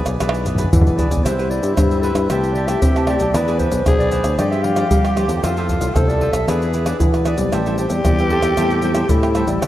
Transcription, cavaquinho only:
0.06 G#4 B4 D5
0.21 E4 G#4 B4 D5
0.46 E4 G#4 B4 D5
0.58 E4 G#4 B4 D5
0.87 G#4 B4 D5
0.98 E4 G#4 B4 D5
1.11 G#4 B4 D5
1.25 E4 B4 C5 E5
1.39 E4 B4 C5 E5
1.51 E4 B4 C5 E5
1.91 B4 C5 E5
2.03 E4 B4 C5 E5
2.15 E5
2.30 G4 C5 E5 A5
2.56 G4 C5 E5 A5
2.69 G4 C5 E5 A5
2.96 C5 E5 A5
3.08 G4 C5 E5 A5
3.20 C5 E5 A5
3.35 E4 G#4 B4 D5
3.48 E4 G#4 B4 D5
3.60 E4 G#4 D5
4.00 G#4 B4 D5
4.12 E4 G#4 B4 D5
4.24 G#4 B4 D5
4.39 F4 G4 C5 D5
4.65 F4 G4 C5 D5
4.77 F4 G4 C5 D5
5.05 G4 C5 D5
5.16 F4 G4 C5 D5
5.29 G4 C5 D5
5.43 F4 A4 C5 E5
5.58 F4 A4 C5 E5
5.70 F4 A4 C5 E5
6.10 A4 C5 E5
6.21 F4 A4 C5 E5
6.34 A4 C5 E5
6.48 E4 G#4 B4 D5
6.74 E4 G#4 B4 D5
6.86 E4 G#4 B4 D5
7.14 G#4 B4 D5
7.26 E4 G#4 B4 D5
7.38 G#4 B4 D5
7.52 A4 C5 E5 G5
7.66 A4 C5 E5 G5
7.78 A4 C5 E5 G5
8.18 C5 E5 G5
8.30 A4 C5 E5 G5
8.43 C5 E5 G5
8.57 A4 C5 E5 G5
8.83 A4 C5 E5 G5
8.95 A4 C5 E5 G5
9.23 C5 E5 G5
9.35 A4 C5 E5 G5
9.47 E5 G5
9.62 E4 B4 C5 E5

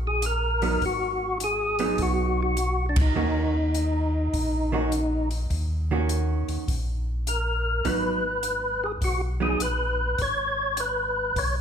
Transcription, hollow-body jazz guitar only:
0.62 F#3 B3 D#4
1.80 F#3 B3 D#4
3.16 D#3 A#3 C#4 F#4
4.72 D#3 A#3 C#4 F#4
5.91 D#3 A#3 C#4 F#4
7.85 F#3 B3 D#4
9.40 F#3 B3 D#4

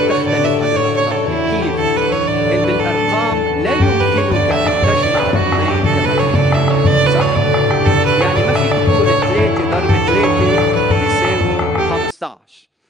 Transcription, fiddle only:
0.10 C#5
0.26 D5
0.45 E5
0.60 D5
0.76 C#5
0.96 C#5
1.11 A4
1.27 E4
1.62 G4
1.78 A4
1.96 B4
2.12 C#5
2.27 D5
2.64 B4
2.80 A4
3.66 F#4
3.82 G4
4.00 B4
4.17 C#5
4.33 D5
4.51 E5
4.67 D5
4.83 C#5
5.03 D5
5.19 B4
5.34 F#4
5.70 G4
5.85 A4
6.05 B4
6.19 C#5
6.35 D5
6.54 E5
6.70 C#5
6.86 D5
7.06 B4
7.21 C#5
7.35 D5
7.70 G4
7.85 A4
8.05 B4
8.21 C#5
8.36 D5
8.56 E5
8.71 D5
8.86 C#5
9.05 C#5
9.22 A4
9.37 E4
9.72 G4
9.89 A4
10.07 B4
10.23 C#5
10.39 D5
10.75 B4
10.91 A4
11.78 G4
11.92 A4

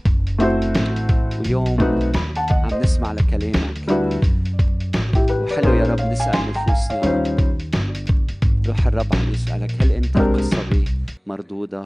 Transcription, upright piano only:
0.38 A3 C4 E4 F#4 C5
1.78 A3 C4 D#4 F#4 B4
2.15 B5
2.36 F#5 A5
2.50 D#5 F#5
2.71 C5 D#5
3.87 G3 D4 E4 F#4 B4
5.15 E4 G4
5.29 G4 B4
5.50 B4 D5
5.62 A#3 C#4 D#4 G#4 C5
5.99 C#5 F5
6.20 F5 G#5
6.34 G#5 C6
6.55 G5 A#5
6.68 F5 G#5
6.90 C#5 F5
7.02 G3 C#4 D#4 F4 C5
10.15 G#3 C4 D4 G4 A#4

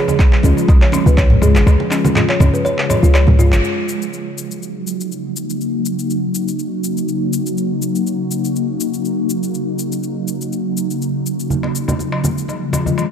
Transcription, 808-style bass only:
0.44 C#2
1.06 C#2
1.42 C#2
1.55 G#1
1.67 C#2
2.40 C#2
3.03 C#2
3.28 C#2
3.52 G#1

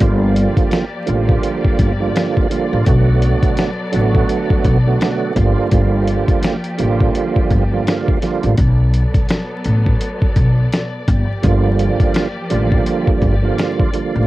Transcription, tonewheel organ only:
0.00 D3 F3 G3 A#3 F4
1.06 D3 F3 G3 A#3 F4
1.99 D3 F3 G3 A#3 F4
2.50 D3 F3 G3 A#3 F4
2.85 D3 F#3 A3 B3 F#4
3.92 D3 F#3 A3 B3 F#4
4.85 D3 F#3 A3 B3 F#4
5.34 D3 F3 G3 A#3 F4
5.71 D3 F3 G3 A#3 F4
6.78 D3 F3 G3 A#3 F4
7.71 D3 F3 G3 A#3 F4
8.22 D3 F3 G3 A#3 F4
11.42 D3 F3 G3 A#3 F4
12.50 D3 F3 G3 A#3 F4
13.42 D3 F3 G3 A#3 F4
13.93 D3 F3 G3 A#3 F4

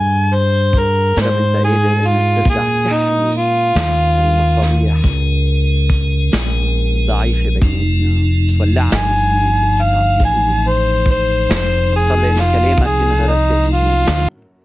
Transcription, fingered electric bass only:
Already playing: G2
1.16 G#2
2.46 A#2
3.75 D#2
5.04 C#2
6.33 A#1
7.62 F1
8.92 G1
10.21 A1
11.49 F1
12.78 C2
14.08 D2

